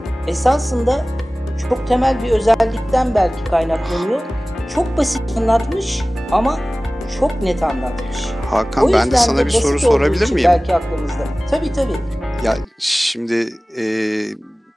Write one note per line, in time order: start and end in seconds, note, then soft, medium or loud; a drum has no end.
0.00 0.87 F3 medium
0.00 0.62 G#4 medium
0.00 1.32 A#4 medium
0.00 0.28 D5 medium
0.05 1.70 C#2 loud
0.05 0.88 C#4 medium
0.05 0.88 D#4 medium
0.05 0.89 G#4 loud
0.05 0.28 C5 medium
0.05 kick loud
0.05 high bongo medium
0.05 cabasa soft
0.22 0.85 C#5 medium
0.22 cabasa soft
0.50 1.35 D#5 medium
0.50 high bongo medium
0.50 cabasa medium
0.50 low woodblock medium
0.63 1.47 G#4 medium
0.63 cabasa medium
0.79 0.90 C5 medium
0.79 high bongo medium
0.79 cabasa soft
0.88 1.59 F3 medium
0.88 1.60 C#4 medium
0.88 1.60 D#4 medium
0.88 1.12 C5 medium
0.88 kick medium
0.88 low woodblock medium
0.93 1.61 A#4 medium
1.06 1.69 C#5 loud
1.06 cabasa medium
1.18 kick loud
1.18 cross-stick medium
1.18 high bongo soft
1.18 cabasa medium
1.35 2.19 D#5 medium
1.35 cabasa soft
1.47 2.31 G#4 medium
1.47 high bongo medium
1.62 2.00 F3 medium
1.62 2.01 C#4 medium
1.62 2.01 D#4 medium
1.62 2.02 G#4 loud
1.62 1.75 C5 medium
1.62 cabasa medium
1.75 3.11 G#1 medium
1.75 1.97 C5 medium
1.75 cabasa medium
1.91 2.54 C#5 loud
1.91 high bongo soft
1.91 cabasa soft
2.02 2.25 F3 medium
2.02 2.25 C4 medium
2.02 2.25 C#4 medium
2.02 2.25 D#4 medium
2.02 2.26 F4 loud
2.02 kick medium
2.19 3.04 D#5 medium
2.19 high bongo medium
2.19 cabasa medium
2.30 3.13 F3 medium
2.30 3.14 C#4 medium
2.30 3.15 D#4 medium
2.30 3.16 G#4 medium
2.30 kick loud
2.30 cabasa soft
2.35 3.16 C6 medium
2.48 2.59 C5 medium
2.48 cabasa soft
2.60 2.81 C5 medium
2.60 high bongo soft
2.75 3.39 C#5 loud
2.75 cabasa medium
2.75 low woodblock medium
2.89 high bongo medium
2.89 cabasa soft
3.05 4.17 D#5 medium
3.05 cabasa soft
3.15 3.96 G#1 medium
3.15 3.71 F3 medium
3.15 3.71 C#4 medium
3.15 3.71 D#4 medium
3.15 3.89 G#4 medium
3.15 3.72 G#4 loud
3.15 kick medium
3.15 low woodblock medium
3.33 3.44 C5 medium
3.33 high bongo medium
3.33 cabasa medium
3.45 3.67 C5 medium
3.45 kick loud
3.45 cross-stick medium
3.45 cabasa medium
3.61 5.08 C#5 medium
3.61 high bongo medium
3.61 cabasa soft
3.72 3.85 F3 medium
3.72 3.85 C4 medium
3.72 3.86 C#4 medium
3.72 3.86 D#4 medium
3.72 3.86 G#4 loud
3.86 4.54 F3 medium
3.86 4.55 C#4 medium
3.86 4.56 D#4 medium
3.86 4.01 G#4 loud
3.86 cabasa medium
3.91 4.56 F4 loud
4.02 4.29 G#4 loud
4.02 high bongo soft
4.02 cabasa medium
4.18 5.37 D#5 medium
4.18 cabasa soft
4.29 4.52 G#1 loud
4.29 4.64 G#4 medium
4.29 kick medium
4.29 high bongo medium
4.46 6.12 F5 medium
4.46 cabasa medium
4.55 6.22 A#1 loud
4.55 5.39 F3 medium
4.55 5.40 A#3 medium
4.55 5.40 C4 medium
4.55 5.41 D4 medium
4.55 4.80 A4 medium
4.55 kick loud
4.55 high bongo medium
4.55 cabasa medium
4.60 5.42 A5 loud
4.74 4.85 A#4 medium
4.74 cabasa soft
4.74 low woodblock medium
4.86 5.49 A#4 medium
4.86 high bongo medium
5.02 5.87 C5 loud
5.02 kick medium
5.02 cabasa medium
5.15 cabasa medium
5.15 low woodblock medium
5.31 6.15 D5 medium
5.31 high bongo soft
5.31 cabasa soft
5.40 6.11 F3 medium
5.40 6.11 A#3 medium
5.40 6.12 C4 medium
5.40 6.13 D4 medium
5.40 5.65 A4 medium
5.59 5.71 A#4 medium
5.59 high bongo medium
5.59 cabasa medium
5.59 low woodblock medium
5.71 6.34 A#4 medium
5.71 kick loud
5.71 cross-stick medium
5.71 cabasa medium
5.87 6.72 C5 medium
5.87 cabasa soft
6.00 kick loud
6.00 high bongo soft
6.00 low woodblock medium
6.15 6.53 F3 loud
6.15 6.54 A#3 medium
6.15 6.54 C4 medium
6.15 6.54 D4 medium
6.15 7.01 D5 medium
6.15 6.54 A5 loud
6.15 cabasa medium
6.28 7.64 F1 loud
6.28 6.50 A4 medium
6.28 high bongo medium
6.28 cabasa medium
6.44 6.56 A#4 medium
6.44 cabasa soft
6.44 low woodblock medium
6.55 6.77 F3 medium
6.55 6.78 A#3 medium
6.55 6.78 C4 medium
6.55 6.78 D4 medium
6.55 6.79 G4 loud
6.55 7.19 A#4 medium
6.72 7.57 C5 loud
6.72 high bongo soft
6.72 cabasa medium
6.82 7.66 F3 medium
6.82 7.66 A#3 medium
6.82 7.67 C4 medium
6.82 7.68 D4 medium
6.82 kick loud
6.82 cabasa medium
6.82 low woodblock medium
6.87 7.68 C5 medium
7.01 7.85 D5 medium
7.01 high bongo medium
7.01 cabasa soft
7.13 7.35 A4 medium
7.29 7.41 A#4 medium
7.29 cabasa medium
7.29 low woodblock medium
7.41 8.04 A#4 medium
7.41 high bongo medium
7.41 cabasa medium
7.57 8.42 C5 loud
7.57 cabasa soft
7.68 8.49 F1 medium
7.68 8.23 F3 loud
7.68 8.23 A#3 medium
7.68 8.24 C4 medium
7.68 8.24 D4 medium
7.68 8.25 A5 loud
7.68 high bongo medium
7.68 low woodblock medium
7.86 8.71 D5 medium
7.86 cabasa medium
7.98 8.20 A4 medium
7.98 cross-stick medium
7.98 cabasa medium
8.14 8.26 A#4 medium
8.14 high bongo medium
8.14 cabasa soft
8.14 low woodblock medium
8.25 8.38 F3 medium
8.25 8.38 A#3 medium
8.25 8.39 C4 medium
8.25 8.39 D4 medium
8.25 8.39 A4 loud
8.25 10.38 A#4 medium
8.41 8.81 F3 medium
8.41 8.81 A#3 medium
8.41 8.82 C4 medium
8.41 8.82 D4 medium
8.41 8.82 G4 loud
8.41 9.00 C5 loud
8.41 kick loud
8.41 high bongo medium
8.41 cabasa medium
8.55 8.85 F1 medium
8.55 cabasa medium
8.55 low woodblock medium
8.71 9.34 D5 medium
8.71 cabasa soft
8.83 9.04 C#2 medium
8.83 9.68 G#4 medium
8.83 high bongo medium
9.00 9.12 C5 medium
9.00 cabasa medium
9.00 low woodblock medium
9.09 10.75 C#2 loud
9.09 9.92 F3 medium
9.09 9.93 C#4 medium
9.09 9.34 C5 medium
9.09 kick loud
9.09 high bongo medium
9.09 cabasa medium
9.13 9.94 D#4 medium
9.13 9.95 G#4 loud
9.28 9.91 C#5 loud
9.28 cabasa soft
9.40 low woodblock medium
9.56 10.41 D#5 medium
9.56 kick medium
9.56 high bongo medium
9.56 cabasa medium
9.68 10.53 G#4 medium
9.68 cabasa medium
9.84 9.97 C5 medium
9.84 high bongo medium
9.84 cabasa soft
9.84 low woodblock medium
9.94 10.64 F3 medium
9.94 10.65 C#4 medium
9.94 10.66 D#4 medium
9.94 10.20 C5 medium
9.99 10.67 A#4 medium
10.13 10.75 C#5 loud
10.13 cabasa medium
10.24 kick loud
10.24 cross-stick medium
10.24 high bongo medium
10.24 cabasa medium
10.24 low woodblock medium
10.41 11.25 D#5 medium
10.41 cabasa soft
10.53 11.38 G#4 medium
10.53 kick loud
10.53 high bongo medium
10.68 11.06 F3 loud
10.68 11.07 C#4 medium
10.68 11.07 D#4 medium
10.68 11.07 G#4 loud
10.68 10.81 C5 medium
10.68 cabasa medium
10.68 low woodblock medium
10.81 12.17 G#1 medium
10.81 11.04 C5 medium
10.81 cabasa medium
10.98 11.60 C#5 loud
10.98 high bongo medium
10.98 cabasa soft
11.08 11.30 F3 loud
11.08 11.31 C4 medium
11.08 11.31 C#4 medium
11.08 11.31 D#4 medium
11.08 11.32 F4 loud
11.08 low woodblock medium
11.25 12.11 D#5 medium
11.25 high bongo medium
11.25 cabasa medium
11.36 12.19 F3 medium
11.36 12.20 C#4 medium
11.36 12.21 D#4 medium
11.36 12.23 G#4 medium
11.36 kick loud
11.36 cabasa medium
11.41 12.21 C6 medium
11.54 11.65 C5 medium
11.54 cabasa soft
11.54 low woodblock medium
11.66 11.88 C5 medium
11.66 high bongo soft
11.82 12.46 C#5 loud
11.82 cabasa medium
11.94 high bongo medium
11.94 cabasa medium
11.94 low woodblock medium
12.11 12.65 D#5 medium
12.11 cabasa soft
12.21 12.65 G#1 medium
12.21 12.65 F3 medium
12.21 12.65 C#4 medium
12.21 12.65 D#4 medium
12.21 12.65 G#4 medium
12.21 12.65 G#4 loud
12.38 12.50 C5 medium
12.38 high bongo medium
12.38 cabasa medium
12.38 low woodblock medium
12.51 12.65 C5 medium
12.51 cross-stick medium
12.51 cabasa medium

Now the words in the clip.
esasında çok temel bir özellikten belki kaynaklanıyor. Çok basit anlatmış ama çok net anlatmış. Hakan ben de sana bir soru sorabilir miyim? Belki aklımızda. Tabii tabii. Ya şimdi e,